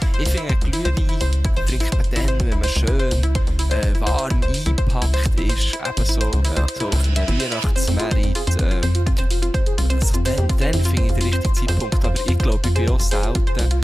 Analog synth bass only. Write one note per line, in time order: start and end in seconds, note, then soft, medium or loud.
0.26 0.35 C#2 loud
0.61 0.70 C#2 medium
0.85 0.94 C#2 medium
1.21 1.52 C#2 medium
1.57 1.88 G#1 medium
2.16 2.47 G#1 loud
2.52 2.70 C#2 medium
2.76 2.85 C#2 loud
3.11 3.42 C#2 medium
3.47 3.78 C#2 loud
4.07 4.16 C#2 loud
4.42 4.51 C#2 medium
4.66 4.75 C#2 medium
5.02 5.33 C#2 medium
5.38 5.69 G#1 medium
5.97 6.28 G#1 loud
6.33 6.51 C#2 medium
6.57 6.66 C#2 loud
6.92 7.23 C#2 loud
7.28 7.37 G#1 loud
7.87 7.97 F2 loud
8.23 8.32 F2 medium
8.47 8.56 F2 medium
8.83 9.14 F2 medium
9.19 9.50 F1 medium
9.78 10.09 C2 loud
10.14 10.32 F2 medium
10.38 10.47 F2 loud
10.73 11.04 F2 medium
11.09 11.40 F2 loud
11.69 11.78 F2 loud
12.04 12.13 F2 medium
12.28 12.37 F2 medium
12.64 12.95 F2 medium
12.99 13.30 F1 medium
13.59 13.83 C2 loud